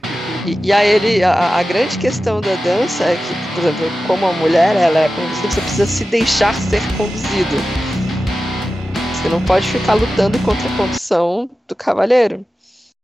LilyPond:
<<
  \new Staff \with { instrumentName = "Distorted electric guitar" } { \clef bass \time 4/4 \key b \phrygian \tempo 4 = 87 <b,, fis, b,>8 <b,, fis,>8 <fis, cis fis>8 <b,, fis,>8 <eis, c eis>8 <c, g,>16 <b,, fis,>16 <b,, fis,>8 <b,, fis, b,>8 | <d, a, d>8 <e, b,>16 <b,, fis,>16 <d, a, d>8 <b,, fis, b,>8 <c, g, c>8 <b,, fis, b,>8 <d, a, d>8 <e, b, e>8 | <b,, fis,>16 <b,, fis,>8 r16 <c, g, c>8 <b,, fis,>16 <b,, fis,>16 <b,, fis,>8 <c, g, c>8. <eis, c>16 <b,, fis,>16 <b,, fis,>16 | <b,, fis, b,>8 <b,, fis,>8 <e, b, e>8 <b,, fis,>16 <b,, fis, b,>8. <c, g,>16 <b,, fis,>16 <b,, fis,>16 <b,, fis, b,>8. | }
  \new Staff \with { instrumentName = "Distorted electric guitar" } { \clef bass \time 4/4 \key b \phrygian <b,, fis, b,>8 <b,, fis,>8 <fis, cis fis>8 <b,, fis,>8 <eis, c eis>8 <c, g,>16 <b,, fis,>16 <b,, fis,>8 <b,, fis, b,>8 | <d, a, d>8 <e, b,>16 <b,, fis,>16 <d, a, d>8 <b,, fis, b,>8 <c, g, c>8 <b,, fis, b,>8 <d, a, d>8 <e, b, e>8 | <b,, fis,>16 <b,, fis,>8 r16 <c, g, c>8 <b,, fis,>16 <b,, fis,>16 <b,, fis,>8 <c, g, c>8. <eis, c>16 <b,, fis,>16 <b,, fis,>16 | <b,, fis, b,>8 <b,, fis,>8 <e, b, e>8 <b,, fis,>16 <b,, fis, b,>8. <c, g,>16 <b,, fis,>16 <b,, fis,>16 <b,, fis, b,>8. | }
  \new Staff \with { instrumentName = "Picked electric bass" } { \clef bass \time 4/4 \key b \phrygian r1 | r1 | b,,,16 b,,,8 r16 c,,8 b,,,16 b,,,16 b,,,8 c,,8. eis,,16 b,,,16 b,,,16 | b,,,8 b,,,8 e,,8 b,,,16 b,,,8. c,,16 b,,,16 b,,,16 b,,,8. | }
  \new DrumStaff \with { instrumentName = "Drums" } \drummode { \time 4/4 r4 r4 r4 r4 | r4 r4 r4 r4 | <cymc bd>8 cymc8 <cymc sn>8 cymc16 bd16 <cymc bd>8 cymc8 <cymc sn>16 bd16 cymc8 | <cymc bd>8 cymc8 <cymc sn>8 cymc16 bd16 cymc8 <cymc bd>8 <cymc sn>16 bd16 cymc8 | }
>>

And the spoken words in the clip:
E, e aí ele, a, a grande questão da dança é que, por exemplo, como a mulher ela é conduzida, você precisa se deixar ser conduzida. Você não pode ficar lutando contra a condução do cavalheiro.